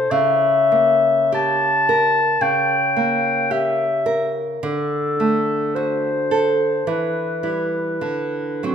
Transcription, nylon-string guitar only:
0.00 0.11 A4 soft
0.11 2.37 C#3 medium
0.72 1.67 A#3 soft
1.32 2.20 G4 soft
1.89 2.74 A#4 medium
2.41 4.58 C#3 medium
2.97 3.84 A#3 soft
3.51 4.40 G4 soft
4.06 4.62 A#4 soft
4.63 6.83 D3 medium
5.20 6.09 A3 soft
5.76 6.65 F#4 soft
6.31 6.87 A4 soft
6.87 7.99 E3 soft
7.43 7.98 G3 soft
7.43 7.98 E4 soft
8.01 8.74 D3 soft
8.63 8.74 F#3 soft
8.63 8.74 C4 soft

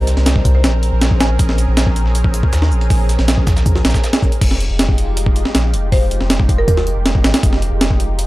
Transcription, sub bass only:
0.00 0.15 C2 medium
0.17 0.65 C2 loud
0.64 0.91 A#1 medium
0.92 1.38 A#1 medium
1.39 1.66 A#1 loud
1.68 2.42 A#1 loud
2.52 2.73 D#2 medium
2.71 3.17 A#1 medium
3.19 3.84 A#1 loud
3.85 3.93 A#1 medium
4.41 4.68 F1 loud
4.70 5.44 F1 loud
5.55 5.75 A#1 medium
5.73 6.19 F1 medium
6.21 6.95 F1 loud
6.96 7.24 F1 medium
7.24 7.33 G#1 medium
7.43 7.70 F1 loud
7.72 8.27 F1 loud

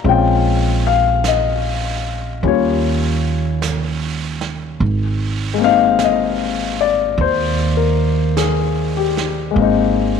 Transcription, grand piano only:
0.04 2.43 G#3 soft
0.04 2.43 C4 soft
0.04 2.42 C#4 soft
0.04 2.43 F4 soft
0.09 0.81 G5 medium
0.87 1.27 F5 medium
1.28 2.41 D#5 medium
2.43 4.81 G3 soft
2.43 4.81 A#3 soft
2.43 4.81 C#4 soft
2.43 4.82 F4 soft
2.48 4.39 C#5 medium
5.54 9.49 G#3 soft
5.58 9.52 A#3 soft
5.58 9.56 C4 soft
5.64 9.60 D#4 soft
5.64 6.03 F5 medium
6.04 6.76 D#5 medium
6.81 7.17 D5 medium
7.21 9.14 C5 medium
7.77 8.63 A#4 soft
8.37 9.32 G#4 soft
8.97 9.83 G4 soft
9.51 10.20 G#3 soft
9.51 10.20 A#3 soft
9.58 10.20 C4 soft
9.58 10.20 D#4 soft

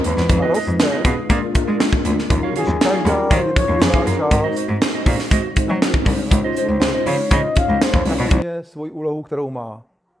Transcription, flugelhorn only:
0.05 0.55 B4 medium
2.57 3.10 G#4 medium
3.08 3.32 A#4 medium
3.33 3.59 C5 medium
3.57 3.84 C#5 loud
3.83 4.09 G#4 medium
4.08 4.57 A#4 medium
6.58 7.10 C5 medium
7.08 7.35 C#5 medium
7.34 7.60 D#5 medium
7.58 7.84 F5 loud
7.83 8.07 C5 medium

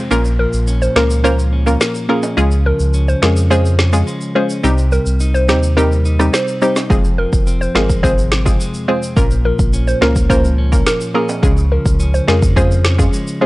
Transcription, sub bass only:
0.11 0.46 A#1 loud
0.54 0.89 A#1 medium
0.96 1.77 C#2 medium
2.37 2.73 C#2 loud
2.80 3.15 C#2 loud
3.22 4.03 F2 loud
4.64 4.99 C2 loud
5.06 5.50 C2 medium
5.49 6.30 D#2 medium
6.90 7.25 F1 loud
7.33 7.68 F1 medium
7.75 8.56 G#1 loud
9.17 9.52 A#1 loud
9.59 9.94 A#1 medium
10.01 10.82 C#2 medium
11.43 11.78 C#2 loud
11.86 12.21 C#2 medium
12.28 13.09 F2 loud

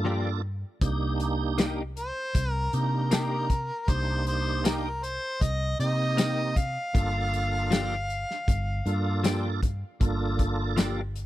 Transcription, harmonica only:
1.99 2.51 C5 medium
2.51 2.75 A#4 medium
2.75 3.12 A#4 medium
3.14 3.92 A#4 medium
3.90 4.27 C5 medium
4.28 4.67 C5 medium
4.66 5.05 A#4 medium
5.04 5.44 C5 medium
5.42 5.79 D#5 medium
5.80 6.59 D#5 loud
6.57 9.63 F5 loud

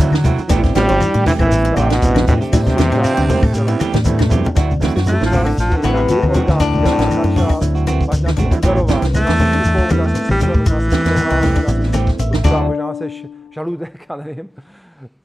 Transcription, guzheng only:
0.49 0.70 D4 loud
0.75 0.86 C4 medium
0.89 1.09 D4 medium
1.14 1.35 F#4 medium
1.65 1.86 E4 medium
1.90 2.11 D4 medium
2.16 2.37 D4 medium
2.53 2.74 D4 loud
2.78 2.89 C4 medium
2.92 3.13 D4 medium
3.17 3.38 F#4 medium
3.68 3.89 E4 medium
3.94 4.14 D4 medium
4.19 4.40 D4 medium
4.56 4.77 D4 loud
5.46 5.67 D4 medium
5.84 6.15 B3 medium
6.09 6.29 C4 medium
6.34 6.55 D4 medium
6.60 7.49 D4 loud
6.99 7.20 B3 medium
7.24 7.45 C4 medium
7.49 7.70 D4 medium
7.87 8.08 B3 medium
8.12 8.33 C4 medium
8.37 8.58 D4 medium
8.62 8.84 E4 loud
9.02 9.23 B3 medium
9.27 9.48 C4 medium
9.53 9.74 D4 medium
9.90 10.11 B3 medium
10.15 10.36 C4 medium
10.41 10.62 E4 medium
10.66 10.87 E4 loud
11.06 11.26 B3 medium
11.30 11.51 C4 medium
11.56 11.77 D4 medium
11.94 12.15 A3 medium
12.19 12.40 C4 medium
12.44 12.57 D4 medium

